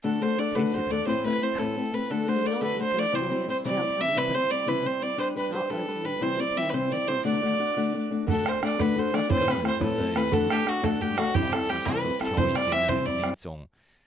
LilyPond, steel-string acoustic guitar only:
\new Staff \with { instrumentName = "Steel-string acoustic guitar" } { \time 6/8 \key d \mixolydian \tempo 4. = 117 <d a d' fis' a'>8 <a d' fis' a'>8 <a d' fis' a'>8 <d a d' fis' a'>8 <a d' fis' a'>8 <a d' fis' a'>8 | <a, e a c' e' b'>8 <a c' e' b'>8 <a c' e' b'>8 <a, e a c' e' b'>8 <a c' e' b'>8 <a c' e' b'>8 | <d a d' fis' a'>8 <a d' fis' a'>8 <a d' fis' a'>8 <d a d' fis' a'>8 <a d' fis' a'>8 <a d' fis' a'>8 | <c e g c' e' c''>8 <g c' e' c''>8 <g c' e' c''>8 <c e g c' e' c''>8 <g c' e' c''>8 <g c' e' c''>8 |
<c e g c' e' c''>8 <g c' e'>8 <g c' e' c''>8 <c e g c' e' c''>8 <g c' e'>8 <g c' e' c''>8 | <g d' g' b'>8 <g d' g' b'>8 <g d' g' b'>8 <g d' g' b'>8 <g d' g' b'>8 <g d' g' b'>8 | <c e g c' e' c''>8 <g c' e' c''>8 <g c' e' c''>8 <c e g c' e' c''>8 <g c' e' c''>8 <g c' e' c''>8 | <d a d' fis' d''>8 <a d' fis' d''>8 <a d' fis' d''>8 <d a d' fis' d''>8 <a d' fis' d''>8 <a d' fis' d''>8 |
<d a d' fis' a'>8 <a d'>8 <a d' fis' a'>8 <d a d' fis' a'>8 <a d' fis' a'>8 <a d' fis' a'>8 | <a, e a c' e' b'>8 <a c' e' b'>8 <a c' e' b'>8 <a, e a c' e' b'>8 <a c' e' b'>8 <a c' e' b'>8 | <d a d' fis' a'>8 <a d' fis' a'>8 <a d' fis' a'>8 <d a d' fis' a'>8 <a d' fis' a'>8 <a d' fis' a'>8 | <c e g c' e' c''>8 <g c' e' c''>8 <g c' e' c''>8 <c e g c' e' c''>8 <g c' e' c''>8 <g c' e' c''>8 |
<c e g c' e' c''>8 <g c' e' c''>8 <g c' e' c''>8 <c e g c' e' c''>8 <g c' e' c''>8 <g c' e' c''>8 | }